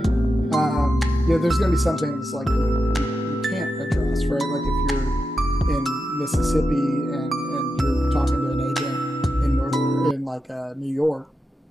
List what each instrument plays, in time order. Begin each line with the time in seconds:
0.03 sub bass A1, tine electric piano A2 A3 C4 G4, kick, closed hi-hat
0.08 tine electric piano B3
0.53 synth bell C6, closed hi-hat
0.77 sub bass C2
1.01 finger snap, closed hi-hat
1.50 sub bass C2, synth bell E6
1.98 closed hi-hat
2.45 sub bass A1, tine electric piano A2 A3 C4 G4, synth bell E6, kick
2.50 tine electric piano A4
2.56 tine electric piano B4
2.95 finger snap, closed hi-hat
3.44 synth bell A6, closed hi-hat
3.90 sub bass E1, tine electric piano E3 B3 D4 F4, kick, closed hi-hat
3.95 tine electric piano G4
4.02 tine electric piano G#4
4.40 synth bell B5, closed hi-hat
4.64 sub bass D1
4.89 finger snap, closed hi-hat
5.37 sub bass F1, synth bell D6
5.61 kick
5.86 synth bell E6, closed hi-hat
6.32 sub bass D1, tine electric piano E3 B3 D4 F4, kick
6.37 tine electric piano B4
7.31 synth bell D6
7.77 sub bass C2, tine electric piano C3 C4 D4 E4, synth bell E6, kick, closed hi-hat
7.82 tine electric piano B4
8.27 closed hi-hat
8.52 sub bass B1
8.76 synth bell E6, finger snap, closed hi-hat
9.24 sub bass B1, kick, closed hi-hat
9.70 tine electric piano C3 C4 D4 E4, synth bell B5, closed hi-hat
9.75 tine electric piano A4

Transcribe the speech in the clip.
Mm-hmm, mm-hmm. Um, you know, there's going to be some things like you you you can't address, right? Like if you're in Mississippi and and you're talking to an agent in North in like uh, New York,